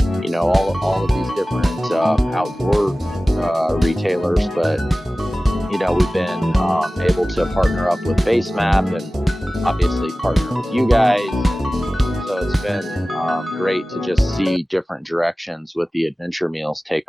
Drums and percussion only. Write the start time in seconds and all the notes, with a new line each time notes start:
0.00 kick, closed hi-hat, tambourine
0.14 closed hi-hat
0.27 closed hi-hat, tambourine
0.42 closed hi-hat
0.54 kick, snare, clap, tambourine
0.69 closed hi-hat
0.82 open hi-hat, tambourine
0.97 closed hi-hat
1.09 kick, closed hi-hat, tambourine
1.24 closed hi-hat
1.36 closed hi-hat, tambourine
1.51 closed hi-hat
1.64 kick, snare, clap, tambourine
1.78 closed hi-hat
1.91 closed hi-hat, tambourine
2.05 closed hi-hat
2.18 kick, closed hi-hat
2.32 closed hi-hat
2.45 closed hi-hat, tambourine
2.60 closed hi-hat
2.73 kick, snare, clap, tambourine
2.87 closed hi-hat
3.00 open hi-hat, tambourine
3.15 closed hi-hat
3.27 kick, closed hi-hat, tambourine
3.42 closed hi-hat
3.55 closed hi-hat, tambourine
3.69 closed hi-hat
3.82 kick, snare, clap, tambourine
3.96 closed hi-hat
4.09 closed hi-hat, tambourine
4.24 closed hi-hat
4.36 kick, closed hi-hat, tambourine
4.51 closed hi-hat
4.63 closed hi-hat, tambourine
4.78 closed hi-hat
4.91 kick, snare, clap, tambourine
5.05 closed hi-hat
5.18 open hi-hat, tambourine
5.33 closed hi-hat
5.46 kick, closed hi-hat, tambourine
5.60 closed hi-hat
5.73 closed hi-hat, tambourine
5.87 closed hi-hat
6.00 kick, snare, clap, tambourine
6.15 closed hi-hat
6.27 closed hi-hat, tambourine
6.42 closed hi-hat
6.55 kick, closed hi-hat, tambourine
6.68 closed hi-hat
6.81 closed hi-hat, tambourine
6.96 closed hi-hat
7.09 kick, snare, clap, tambourine
7.23 closed hi-hat
7.36 open hi-hat, tambourine
7.50 closed hi-hat
7.63 kick, closed hi-hat, tambourine
7.78 closed hi-hat
7.91 closed hi-hat, tambourine
8.05 closed hi-hat
8.18 kick, snare, clap, tambourine
8.33 closed hi-hat
8.45 closed hi-hat, tambourine
8.60 closed hi-hat
8.73 kick, closed hi-hat, tambourine
8.87 closed hi-hat
8.99 closed hi-hat, tambourine
9.14 closed hi-hat
9.27 kick, snare, clap, tambourine
9.41 closed hi-hat
9.54 open hi-hat, tambourine
9.69 closed hi-hat
9.82 kick, closed hi-hat, tambourine
9.96 closed hi-hat
10.09 closed hi-hat, tambourine
10.23 closed hi-hat
10.36 kick, snare, clap, tambourine
10.51 closed hi-hat
10.63 closed hi-hat, tambourine
10.78 closed hi-hat
10.91 kick, closed hi-hat
11.05 closed hi-hat
11.17 closed hi-hat, tambourine
11.32 closed hi-hat
11.45 kick, snare, clap, tambourine
11.59 closed hi-hat
11.72 open hi-hat, tambourine
11.87 closed hi-hat
12.00 kick, closed hi-hat, tambourine
12.14 closed hi-hat
12.27 closed hi-hat, tambourine
12.41 closed hi-hat
12.54 kick, snare, clap, tambourine
12.69 closed hi-hat
12.81 closed hi-hat, tambourine
12.96 closed hi-hat
14.18 kick, closed hi-hat
14.33 closed hi-hat
14.45 closed hi-hat